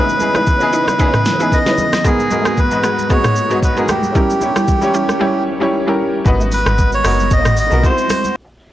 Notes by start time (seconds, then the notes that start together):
Already playing: C#3 E3 B3 D#4 E4 G#4 B4 D#5
0.09 shaker
0.19 C#3 B3 D#4 E4 G#4, high conga, shaker
0.35 D#4 E4 B4, cross-stick, high conga, shaker
0.47 kick, low conga, shaker
0.60 C#3 B3 D#4 E4 G#4, shaker
0.73 D#4 E4 B4, shaker
0.87 cross-stick, high conga, shaker
0.98 C#3 B3 D#4 E4 G#4 B4, kick, shaker
1.14 cross-stick, mid tom, shaker
1.25 snare, shaker
1.39 C#3 B3 D#4 E4 G#4 B4, shaker
1.52 D#5, kick, shaker
1.65 C#3 B3 D#4 E4 B4, snare, shaker
1.78 high conga, low conga, shaker
1.93 cross-stick, snare, high conga, shaker
2.04 G#2 G#3 B3 D#4 F#4 G#4 A#4, kick, low conga, shaker
2.20 shaker
2.30 G#2 B3 D#4 F#4 A#4, high conga, shaker
2.45 B3 F#4 G#4, cross-stick, high conga, shaker
2.57 B4, kick, low conga, shaker
2.71 G#2 B3 D#4 F#4 B4, shaker
2.83 B3 F#4 G#4, cross-stick, shaker
2.98 high conga, shaker
3.09 G#2 B3 D#4 F#4 G#4 C#5, kick, shaker
3.24 cross-stick, mid tom, shaker
3.36 shaker
3.50 G#2 B3 D#4 F#4 G#4 C#5, shaker
3.63 B4, kick, shaker
3.76 G#2 B3 D#4 F#4 G#4 A#4, shaker
3.88 G4, cross-stick, high conga, low conga, shaker
4.03 high conga, shaker
4.14 G3 C#4 E4 G4 A#4, kick, low conga, shaker
4.30 shaker
4.40 G3 C#4 E4 G4 C#5, high conga, shaker
4.56 G3 C#4 E4 G4, cross-stick, high conga, shaker
4.68 kick, low conga, shaker
4.81 G3 C#4 E4 G4 C#5, shaker
4.94 G3 C#4 E4 G4, shaker
5.08 cross-stick, high conga, shaker
5.19 G3 C#4 E4 G4 C#5
5.60 G3 C#4 E4 G4 C#5
5.86 G3 C#4 E4 G4 A#4
6.25 G#1 G#3 B3 D#4 F#4 B4, kick, low conga, shaker
6.41 shaker
6.52 B4, open hi-hat, high conga, shaker
6.66 G#1, cross-stick, high conga, shaker
6.78 kick, low conga, shaker
6.92 C#5, shaker
7.04 F#1 B3 D#4 F#4 A#4, cross-stick, open hi-hat, shaker
7.19 high conga, shaker
7.31 G#1 D#5, kick, shaker
7.45 cross-stick, mid tom, shaker
7.57 D#5, open hi-hat, shaker
7.71 B1 B3 D#4 F#4 A#4, shaker
7.83 C4 E4 F#4 C5, kick, shaker
7.98 shaker
8.10 cross-stick, open hi-hat, high conga, shaker
8.24 high conga, shaker